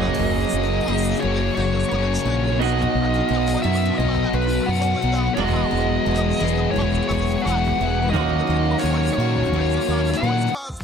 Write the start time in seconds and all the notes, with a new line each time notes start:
Already playing: F#2 C#3 F#3 A#3 C#4 G#4 D#5
0.19 F#1 A#3
0.52 F#1 C#3 F#3 A#3 C#4
0.88 F#1 F#3 A#3 C#4 G#4
1.20 F#1 C#3 F#3 A#3 C#5
1.25 C#4
1.55 F#1 F#3 C#5
1.89 F#1 C#3 F#3 C#5
1.94 A#3 C#4
2.25 A#1 F#3 A#3 C#4
2.60 B1 B2 F#3 B3 F#4 D#5
2.64 D#4
2.95 B1
3.29 B1 B2 F#3 B3 D#4
3.62 F#2 B3 D#4 F#4 E5
3.67 F#3
3.98 B1 B2 F#3 B3 D#4 D#5
4.33 B1 F#3 B4
4.66 F#2 B2 F#3 B3 F#5
4.70 D#4
5.02 B1 F#3 B3 D#4
5.34 E1 E2 B2 E3 F#3 G#3 D#5
5.39 B3 E4 F#4
5.71 E1 B3
6.06 E1 E3 G#3 B3 E4
6.40 E1 G#3 B3 E4 G#4
6.71 E3 G#3 C#5
6.75 E1 B3 E4
7.08 E1 F#3 C#5
7.42 E1 E3 G#3 B3 F#5
7.46 E4
7.77 E1 G#3 B3 E4
8.10 D#3 F#3 D#5
8.14 D#2 A#3 C#4 D#4 F#4
8.49 D#2 A#3
8.79 D#2 D#3 F#3 C#5
8.85 A#3 C#4 D#4
9.13 C#5
9.17 A#2 F#3 A#3 D#4 F#4
9.52 D#2 D#3 F#3 A#3 C#4 D#4
9.88 D#2 A#3
10.17 F#5
10.22 A#2 D#3 F#3 A#3 D#4